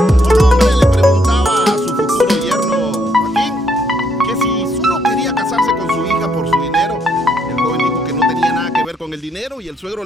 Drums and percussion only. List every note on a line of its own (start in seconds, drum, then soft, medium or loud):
0.09 kick loud
0.09 closed hi-hat medium
0.19 closed hi-hat medium
0.24 closed hi-hat medium
0.30 closed hi-hat medium
0.35 closed hi-hat medium
0.40 kick medium
0.40 closed hi-hat medium
0.51 closed hi-hat medium
0.61 finger snap medium
0.61 snare loud
0.61 closed hi-hat medium
0.72 closed hi-hat medium
0.82 kick loud
0.82 closed hi-hat medium
0.93 closed hi-hat medium
1.25 closed hi-hat medium
1.46 closed hi-hat medium
1.57 closed hi-hat medium
1.66 finger snap medium
1.66 snare medium
1.66 closed hi-hat medium
1.78 closed hi-hat medium
1.88 closed hi-hat medium
2.09 open hi-hat loud
2.20 closed hi-hat medium
2.30 finger snap loud
2.30 snare loud
2.30 closed hi-hat medium
2.41 closed hi-hat medium
2.51 closed hi-hat medium
2.62 closed hi-hat medium
2.94 closed hi-hat medium